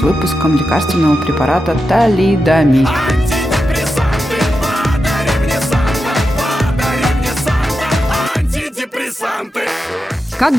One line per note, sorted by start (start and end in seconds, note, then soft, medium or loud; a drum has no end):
0.00 0.63 D#2 loud
0.00 1.71 D#3 medium
0.00 1.71 A#3 medium
0.00 3.49 D#4 medium
0.00 3.47 F#4 medium
0.00 1.76 D#6 loud
0.00 kick loud
0.00 ride medium
0.44 1.71 A#3 medium
0.44 ride medium
0.66 1.27 E2 medium
0.88 1.73 F#4 medium
0.88 snare loud
0.88 ride medium
1.31 1.72 D#2 medium
1.31 1.74 A#4 medium
1.31 ride medium
1.75 2.16 B1 medium
1.75 3.48 B2 medium
1.75 3.51 B3 medium
1.75 3.08 F#5 medium
1.75 kick medium
1.75 snare medium
1.99 snare medium
2.19 3.48 B1 medium
2.19 3.48 F#3 medium
2.42 high tom medium
2.64 3.49 D#4 medium
2.86 mid tom medium
3.08 3.50 F#4 medium
3.08 floor tom medium
3.30 floor tom loud
3.50 4.80 C#2 medium
3.50 8.28 C#3 medium
3.50 4.80 E3 soft
3.50 8.28 G#3 medium
3.50 4.80 B3 soft
3.50 8.28 B3 medium
3.50 8.28 C#4 medium
3.50 4.81 D#4 soft
3.50 7.03 G#4 medium
3.50 4.42 C#5 medium
3.50 kick medium
3.50 closed hi-hat medium
3.96 closed hi-hat medium
4.39 5.24 D#5 medium
4.39 snare loud
4.39 closed hi-hat medium
4.84 6.58 C#2 medium
4.84 closed hi-hat medium
5.09 snare soft
5.27 6.19 C#5 medium
5.27 kick medium
5.27 closed hi-hat medium
5.72 kick medium
5.72 closed hi-hat medium
6.17 7.01 E5 medium
6.17 snare medium
6.17 closed hi-hat medium
6.61 7.02 B1 medium
6.61 kick medium
6.61 closed hi-hat medium
7.05 8.28 C#2 medium
7.05 8.28 F#4 medium
7.05 7.89 F#5 medium
7.05 kick loud
7.05 closed hi-hat medium
7.49 closed hi-hat medium
7.92 8.28 E5 medium
7.92 snare loud
7.92 closed hi-hat medium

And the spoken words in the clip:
выпуском лекарственного препарата талидомид. Как